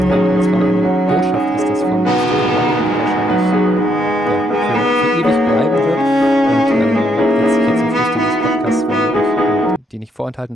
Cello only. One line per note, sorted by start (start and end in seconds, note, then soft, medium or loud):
0.00 1.29 F#3 loud
1.33 1.83 G#3 medium
1.82 2.08 F#3 medium
2.06 2.81 B3 medium
2.79 3.30 G#3 loud
3.28 3.78 F#3 loud
3.77 4.50 G#3 loud
4.50 4.76 G#3 loud
4.75 5.23 B3 loud
5.24 5.69 A#3 loud
5.73 5.99 G#3 loud
5.97 6.72 C#4 loud
6.71 6.96 A#3 loud
6.95 7.21 G#3 loud
7.19 7.92 A#3 loud
7.93 8.15 B3 loud
8.17 8.39 B3 loud
8.42 8.52 B3 loud
8.66 8.77 A#3 loud
8.90 9.12 B3 loud
9.15 9.65 G#3 medium
9.63 9.76 F#3 medium